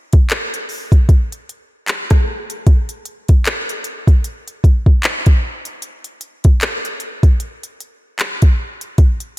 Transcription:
0.13 kick, closed hi-hat
0.30 clap, closed hi-hat
0.54 closed hi-hat
0.69 open hi-hat
0.92 kick, closed hi-hat
1.09 kick, closed hi-hat
1.32 closed hi-hat
1.49 closed hi-hat
1.88 clap, closed hi-hat
2.10 kick, cross-stick, closed hi-hat
2.50 closed hi-hat
2.67 kick, closed hi-hat
2.89 closed hi-hat
3.05 closed hi-hat
3.29 kick, closed hi-hat
3.45 clap, closed hi-hat
3.69 closed hi-hat
3.84 closed hi-hat
4.07 kick, closed hi-hat
4.24 closed hi-hat
4.48 closed hi-hat
4.64 kick, closed hi-hat
4.86 kick
5.04 clap, closed hi-hat
5.26 kick, closed hi-hat
5.65 closed hi-hat
5.82 closed hi-hat
6.04 closed hi-hat
6.21 closed hi-hat
6.44 kick, closed hi-hat
6.61 clap, closed hi-hat
6.85 closed hi-hat
7.00 closed hi-hat
7.23 kick, closed hi-hat
7.40 closed hi-hat
7.63 closed hi-hat
7.80 closed hi-hat
8.19 clap, closed hi-hat
8.42 kick, closed hi-hat
8.81 closed hi-hat
8.98 kick, closed hi-hat
9.20 closed hi-hat

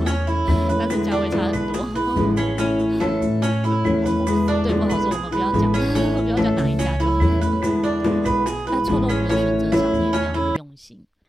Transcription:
Already playing: E2
0.06 C#4, muted nylon-string guitar stroke, high bongo, high conga, maracas
0.27 A3 C#4 E4, high bongo, high conga, maracas
0.47 E2 E3 A3 C#4 E4, high bongo, low bongo, high conga, claves, maracas
0.69 A3 C#4 E4 B4, high conga, maracas
0.90 B2 D3 G#3 B3 E4, high bongo, claves, maracas
1.11 D4, high bongo, high conga, maracas
1.32 B2 D3 G#3 B3 E4, high bongo, high conga, maracas
1.52 B1 B4, high bongo, high conga, claves, maracas
1.74 G#4, muted nylon-string guitar stroke, high bongo, high conga, maracas
1.95 G#3 B3 E4 B4, high bongo, high conga, maracas
2.16 A1 B2 D3 G#3 B3 E4, high bongo, low bongo, high conga, maracas
2.37 G#3 B3 C#4 E4, claves, maracas
2.58 E3 A3 C#4 E4, high bongo, high conga, maracas
2.79 high bongo, high conga, maracas
3.00 E3 A3 C#4 E4 A4, high bongo, high conga, claves, maracas
3.21 A2, high bongo, maracas
3.42 C#4, muted nylon-string guitar stroke, high bongo, high conga, maracas
3.63 A3 C#4 E4, high bongo, high conga, maracas
3.84 E2 E3 A3 C#4 E4, high bongo, low bongo, high conga, claves, maracas
4.05 A3 C#4 E4 B4, high conga, maracas
4.27 B2 D3 G#3 B3 E4, high bongo, high conga, claves, maracas
4.48 D4, high bongo, high conga, maracas
4.69 B2 D3 G#3 B3 E4, high bongo, high conga, maracas
4.89 B1 B4, high bongo, high conga, claves, maracas
5.11 G#4, muted nylon-string guitar stroke, high bongo, high conga, maracas
5.31 G#3 B3 E4 B4, high bongo, high conga, maracas
5.52 A1 B2 D3 G#3 B3 E4, high bongo, low bongo, high conga, maracas
5.74 G#3 B3 C#4 E4, high conga, claves, maracas
5.94 E3 A3 C#4 E4, high bongo, high conga, maracas
6.17 high bongo, high conga, maracas
6.37 E3 A3 C#4 E4 A4, high bongo, high conga, claves, maracas
6.57 C#2, high bongo, maracas
6.79 C#4, muted nylon-string guitar stroke, high bongo, high conga, maracas
7.00 A3 C#4 E4, high bongo, high conga, maracas
7.20 E2 E3 A3 C#4 E4, high bongo, low bongo, high conga, claves, maracas
7.41 A3 C#4 E4 B4, maracas
7.62 B2 D3 G#3 B3 E4, high bongo, high conga, claves, maracas
7.84 D4, high bongo, high conga, maracas
8.04 B2 D3 G#3 B3 E4, high bongo, high conga, maracas
8.25 B1 B4, high bongo, high conga, claves, maracas
8.46 G#4, muted nylon-string guitar stroke, high bongo, high conga, maracas
8.67 G#3 B3 E4 B4, high bongo, high conga, maracas
8.88 A1 B2 D3 G#3 B3 E4, high bongo, low bongo, high conga, maracas
9.09 G#3 B3 C#4 E4, high conga, claves, maracas
9.29 E3 A3 C#4 E4, high bongo, maracas
9.51 high bongo, high conga
9.72 E3 A3 C#4 E4, high bongo, high conga, claves, maracas
9.93 E2, high bongo, high conga, maracas
10.13 C#4, muted nylon-string guitar stroke, high bongo, high conga, maracas
10.34 A3 C#4 E4, high conga

